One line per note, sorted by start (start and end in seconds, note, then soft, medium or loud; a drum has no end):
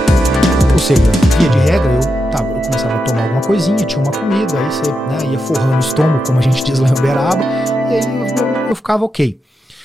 0.00 0.07 A3 loud
0.00 1.45 C4 medium
0.00 0.07 D4 medium
0.00 1.45 D4 medium
0.00 0.08 E4 medium
0.00 1.45 E4 medium
0.00 0.08 G4 medium
0.00 1.46 G4 medium
0.00 0.09 B4 loud
0.00 1.10 C5 medium
0.00 0.36 D5 loud
0.07 0.77 C2 loud
0.07 0.31 A3 medium
0.07 0.32 D4 medium
0.07 0.32 E4 medium
0.07 0.33 G4 medium
0.07 0.33 B4 loud
0.07 kick loud
0.07 closed hi-hat loud
0.07 ride medium
0.17 shaker soft
0.25 closed hi-hat medium
0.25 shaker medium
0.32 1.28 A3 loud
0.32 1.29 D4 medium
0.32 1.29 E4 medium
0.32 1.30 G4 medium
0.32 1.30 D5 loud
0.32 closed hi-hat soft
0.43 snare loud
0.43 closed hi-hat loud
0.43 ride medium
0.52 cross-stick medium
0.52 shaker soft
0.61 kick medium
0.61 closed hi-hat medium
0.61 shaker medium
0.70 cross-stick soft
0.70 closed hi-hat soft
0.78 closed hi-hat loud
0.78 ride medium
0.87 shaker soft
0.96 1.12 G1 loud
0.96 kick medium
0.96 closed hi-hat medium
0.96 shaker medium
1.05 closed hi-hat soft
1.14 snare medium
1.14 closed hi-hat loud
1.14 ride medium
1.23 kick loud
1.23 snare medium
1.23 closed hi-hat soft
1.23 shaker soft
1.30 1.46 A3 loud
1.30 1.47 D4 medium
1.30 1.47 E4 medium
1.30 1.47 G4 medium
1.30 1.47 B4 loud
1.30 closed hi-hat medium
1.30 shaker medium
1.40 snare medium
1.48 7.10 A2 medium
1.48 1.72 A3 medium
1.48 1.73 C4 medium
1.48 7.10 C4 medium
1.48 1.73 E4 medium
1.48 8.72 E4 medium
1.48 8.72 G4 medium
1.48 1.74 G4 medium
1.48 1.74 B4 medium
1.48 1.85 C5 medium
1.48 4.28 B5 medium
1.48 sub drop medium
1.67 shaker medium
1.73 2.69 A3 medium
1.73 2.70 C4 medium
1.73 2.70 E4 medium
1.73 2.71 G4 medium
1.73 2.71 D5 medium
1.84 2.54 E5 loud
2.02 shaker medium
2.37 shaker medium
2.55 3.22 E5 medium
2.64 shaker soft
2.71 2.87 A3 medium
2.71 2.88 C4 medium
2.71 2.88 E4 medium
2.71 2.88 G4 medium
2.71 2.88 B4 loud
2.71 shaker medium
2.89 3.13 A3 medium
2.89 3.14 C4 medium
2.89 3.14 E4 medium
2.89 3.15 G4 medium
2.89 3.15 B4 medium
3.08 shaker medium
3.15 4.10 A3 medium
3.15 4.11 C4 medium
3.15 4.11 E4 medium
3.15 4.12 G4 medium
3.15 4.12 D5 medium
3.43 shaker medium
3.61 4.10 D5 loud
3.78 shaker medium
4.05 shaker soft
4.12 4.29 A3 medium
4.12 4.29 C4 medium
4.12 4.29 E4 medium
4.12 4.29 G4 medium
4.12 4.30 B4 loud
4.12 shaker medium
4.30 4.55 A3 medium
4.30 4.55 C4 medium
4.30 4.56 E4 medium
4.30 4.56 G4 medium
4.30 4.56 B4 medium
4.30 7.11 C5 medium
4.49 shaker medium
4.56 5.52 A3 medium
4.56 5.52 C4 medium
4.56 5.53 E4 medium
4.56 5.53 G4 medium
4.56 5.54 D5 medium
4.84 shaker medium
5.20 shaker medium
5.46 shaker soft
5.54 5.70 A3 medium
5.54 5.70 C4 medium
5.54 5.70 E4 medium
5.54 5.71 G4 medium
5.54 5.71 B4 loud
5.54 shaker medium
5.71 5.96 A3 medium
5.71 5.97 C4 medium
5.71 5.97 E4 medium
5.71 5.97 G4 medium
5.71 5.97 B4 medium
5.82 shaker soft
5.90 shaker medium
5.97 6.93 A3 medium
5.97 6.93 C4 medium
5.97 6.94 E4 medium
5.97 6.94 G4 medium
5.97 6.95 D5 medium
6.25 shaker medium
6.52 shaker soft
6.61 shaker soft
6.87 shaker soft
6.95 7.11 A3 medium
6.95 7.11 C4 medium
6.95 7.12 E4 medium
6.95 7.12 G4 medium
6.95 7.12 B4 medium
6.95 shaker medium
7.13 7.37 C3 medium
7.13 8.72 C3 medium
7.13 7.38 A3 medium
7.13 7.38 D4 medium
7.13 8.72 D4 medium
7.13 7.38 E4 medium
7.13 7.38 G4 medium
7.13 8.72 A4 medium
7.13 7.39 B4 medium
7.13 7.22 C5 loud
7.13 8.72 B5 medium
7.31 7.65 E5 loud
7.31 shaker medium
7.38 8.34 C3 medium
7.38 8.34 A3 medium
7.38 8.35 D4 medium
7.38 8.35 E4 medium
7.38 8.36 G4 medium
7.38 8.36 D5 loud
7.67 7.99 E5 loud
7.67 shaker medium
8.02 shaker medium
8.20 8.38 D5 loud
8.29 shaker soft
8.36 8.52 C3 medium
8.36 8.52 A3 medium
8.36 8.53 D4 medium
8.36 8.53 E4 medium
8.36 8.53 G4 medium
8.36 8.53 B4 loud
8.36 8.72 C5 loud
8.36 shaker medium
8.54 8.72 C3 medium
8.54 8.72 A3 medium
8.54 8.72 D4 medium
8.54 8.72 E4 medium
8.54 8.72 G4 medium
8.54 8.72 B4 medium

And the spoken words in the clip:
Ou seja, via de regra, eu, tava, eu começava a tomar alguma coisinha, tinha uma comida, aí você né, ia forrando o estômago, como a gente diz lá em Uberaba, e aí eu, eu, eu, ficava ok.